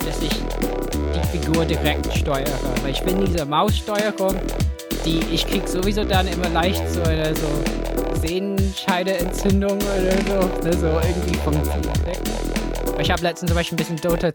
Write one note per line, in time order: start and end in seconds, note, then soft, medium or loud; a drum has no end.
0.00 0.91 E1 loud
0.00 14.23 E4 medium
0.00 14.23 B4 medium
0.00 3.31 F#5 medium
0.00 snare medium
0.00 open hi-hat soft
0.00 cabasa medium
0.11 open hi-hat soft
0.20 open hi-hat soft
0.20 cabasa soft
0.31 snare loud
0.31 closed hi-hat medium
0.31 cabasa medium
0.50 closed hi-hat soft
0.50 cabasa soft
0.62 0.80 D4 medium
0.62 0.80 F#4 medium
0.62 0.80 G4 medium
0.62 0.80 B4 medium
0.62 snare medium
0.62 cabasa loud
0.82 cabasa soft
0.93 1.52 D2 loud
0.93 closed hi-hat medium
0.93 cabasa medium
1.23 kick loud
1.23 open hi-hat medium
1.23 cabasa loud
1.43 snare soft
1.43 closed hi-hat medium
1.43 cabasa soft
1.54 2.01 D2 loud
1.54 snare loud
1.54 closed hi-hat medium
1.54 cabasa medium
1.73 closed hi-hat soft
1.73 cabasa soft
1.85 cabasa loud
2.03 2.13 A1 loud
2.03 closed hi-hat medium
2.03 cabasa soft
2.15 2.44 E1 loud
2.15 kick loud
2.15 closed hi-hat medium
2.15 cabasa medium
2.34 closed hi-hat soft
2.34 cabasa soft
2.46 3.10 E1 loud
2.46 snare medium
2.46 open hi-hat medium
2.46 cabasa loud
2.65 cabasa soft
2.76 snare loud
2.76 closed hi-hat medium
2.76 cabasa medium
2.96 closed hi-hat soft
2.96 cabasa soft
3.07 3.36 D#1 loud
3.07 3.25 D4 medium
3.07 3.25 F#4 medium
3.07 3.25 G4 medium
3.07 3.25 B4 medium
3.07 cabasa loud
3.26 8.21 D5 medium
3.26 kick medium
3.26 cabasa soft
3.38 closed hi-hat medium
3.38 cabasa medium
3.68 kick loud
3.68 open hi-hat medium
3.68 cabasa loud
3.87 closed hi-hat soft
3.87 cabasa soft
3.95 snare loud
3.95 closed hi-hat soft
3.95 cabasa medium
3.99 closed hi-hat medium
4.05 closed hi-hat soft
4.18 closed hi-hat soft
4.18 cabasa soft
4.29 4.58 E1 loud
4.29 cabasa loud
4.49 closed hi-hat medium
4.49 cabasa soft
4.60 kick loud
4.60 closed hi-hat medium
4.60 cabasa medium
4.79 closed hi-hat soft
4.79 cabasa soft
4.91 5.81 E1 loud
4.91 snare medium
4.91 open hi-hat medium
4.91 cabasa loud
5.10 cabasa soft
5.21 snare loud
5.21 snare soft
5.21 closed hi-hat medium
5.21 cabasa medium
5.41 closed hi-hat soft
5.41 cabasa soft
5.52 5.70 D4 medium
5.52 5.70 F#4 medium
5.52 5.70 G4 medium
5.52 5.70 B4 loud
5.52 snare medium
5.52 cabasa loud
5.71 cabasa soft
5.83 5.99 E1 loud
5.83 closed hi-hat medium
5.83 cabasa medium
6.02 6.60 B1 loud
6.13 kick loud
6.13 open hi-hat medium
6.13 cabasa medium
6.32 snare soft
6.32 closed hi-hat medium
6.32 cabasa soft
6.44 snare loud
6.44 closed hi-hat medium
6.44 cabasa medium
6.62 7.03 E2 loud
6.62 closed hi-hat soft
6.62 cabasa soft
6.75 cabasa loud
6.94 closed hi-hat medium
6.94 cabasa soft
7.05 7.34 E1 loud
7.05 kick loud
7.05 closed hi-hat medium
7.05 cabasa medium
7.24 closed hi-hat soft
7.24 cabasa soft
7.36 8.00 E1 medium
7.36 snare medium
7.36 open hi-hat medium
7.36 cabasa medium
7.55 cabasa soft
7.66 snare loud
7.66 closed hi-hat medium
7.66 cabasa medium
7.85 closed hi-hat soft
7.85 cabasa soft
7.97 8.26 D#1 medium
7.97 8.15 D4 medium
7.97 8.15 F#4 medium
7.97 8.15 G4 medium
7.97 8.15 B4 medium
7.97 cabasa medium
8.16 13.10 F#5 medium
8.16 kick medium
8.16 cabasa soft
8.27 closed hi-hat medium
8.27 cabasa medium
8.58 kick loud
8.58 open hi-hat medium
8.58 cabasa medium
8.77 closed hi-hat medium
8.77 cabasa soft
8.88 snare loud
8.88 closed hi-hat medium
8.88 cabasa medium
9.08 closed hi-hat soft
9.08 cabasa soft
9.10 closed hi-hat soft
9.13 closed hi-hat soft
9.15 closed hi-hat soft
9.17 9.48 E1 loud
9.17 closed hi-hat soft
9.17 cabasa medium
9.38 closed hi-hat medium
9.38 cabasa soft
9.50 kick loud
9.50 closed hi-hat medium
9.50 cabasa medium
9.69 closed hi-hat soft
9.69 cabasa soft
9.80 10.71 E1 medium
9.80 snare medium
9.80 open hi-hat medium
9.80 cabasa medium
9.99 cabasa soft
10.11 snare medium
10.11 closed hi-hat medium
10.11 cabasa soft
10.14 snare medium
10.17 snare medium
10.21 snare medium
10.27 snare loud
10.27 closed hi-hat soft
10.27 cabasa soft
10.41 10.60 D4 medium
10.41 10.60 F#4 medium
10.41 10.60 G4 medium
10.41 10.60 B4 medium
10.41 snare medium
10.41 cabasa medium
10.62 cabasa soft
10.72 11.32 D2 loud
10.72 closed hi-hat medium
10.72 cabasa soft
11.02 kick loud
11.02 open hi-hat medium
11.02 cabasa medium
11.22 snare soft
11.22 cabasa soft
11.28 closed hi-hat medium
11.34 11.80 D2 loud
11.34 snare loud
11.34 closed hi-hat medium
11.34 cabasa medium
11.53 closed hi-hat soft
11.53 cabasa soft
11.64 cabasa loud
11.83 11.93 A1 loud
11.83 closed hi-hat medium
11.83 cabasa soft
11.95 12.24 E1 loud
11.95 kick loud
11.95 closed hi-hat medium
11.95 cabasa soft
12.14 closed hi-hat soft
12.14 cabasa soft
12.25 13.15 E1 loud
12.25 snare medium
12.25 open hi-hat medium
12.25 cabasa medium
12.45 cabasa soft
12.56 snare loud
12.56 closed hi-hat medium
12.56 cabasa soft
12.75 closed hi-hat soft
12.75 cabasa soft
12.87 13.05 D4 medium
12.87 13.05 F#4 medium
12.87 13.05 G4 medium
12.87 13.05 B4 loud
12.87 cabasa medium
13.05 14.23 A5 medium
13.05 kick medium
13.05 cabasa soft
13.17 closed hi-hat medium
13.17 cabasa medium
13.47 kick loud
13.47 open hi-hat medium
13.47 cabasa medium
13.67 closed hi-hat medium
13.67 cabasa soft
13.78 snare loud
13.78 closed hi-hat medium
13.78 cabasa medium
13.97 closed hi-hat soft
13.97 cabasa soft
14.09 14.23 E1 loud
14.09 cabasa loud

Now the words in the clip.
dass ich die Figur direkt steuere, weil ich finde diese Maussteuerung, die ich krieg sowieso dann immer leicht so eine so Sehenscheideentzündung oder so, ne, so irgendwie vom vielen Klicken. Weil ich habe letztens zum Beispiel ein bisschen Dota